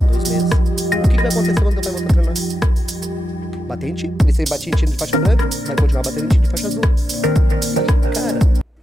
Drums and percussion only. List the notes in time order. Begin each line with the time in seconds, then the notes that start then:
0.13 shaker
0.25 open hi-hat, shaker
0.39 shaker
0.52 kick, cross-stick, shaker
0.66 shaker
0.78 open hi-hat, shaker
0.92 shaker
1.04 kick, shaker
1.18 cross-stick, shaker
1.31 open hi-hat, shaker
1.45 shaker
1.57 kick, cross-stick, shaker
1.71 shaker
1.83 open hi-hat, shaker
1.97 shaker
2.09 kick, shaker
2.23 shaker
2.36 open hi-hat, shaker
2.50 shaker
2.62 kick, cross-stick, shaker
2.76 open hi-hat, shaker
2.88 open hi-hat, shaker
3.02 shaker
4.20 kick, shaker
4.34 shaker
4.46 open hi-hat, shaker
4.60 shaker
4.73 kick, cross-stick, shaker
4.87 open hi-hat, shaker
4.99 open hi-hat, shaker
5.13 shaker
5.25 kick, shaker
5.39 cross-stick, shaker
5.51 open hi-hat, shaker
5.65 shaker
5.78 kick, cross-stick, shaker
5.92 shaker
6.04 open hi-hat, shaker
6.18 shaker
6.31 kick, shaker
6.45 shaker
6.57 open hi-hat, shaker
6.71 shaker
6.83 kick, cross-stick, shaker
6.97 open hi-hat, shaker
7.09 open hi-hat, shaker
7.23 shaker
7.36 kick, shaker
7.50 shaker
7.62 open hi-hat, shaker
7.76 shaker
7.88 kick, cross-stick, shaker
8.02 shaker
8.15 open hi-hat, shaker
8.29 shaker
8.41 kick, shaker
8.55 shaker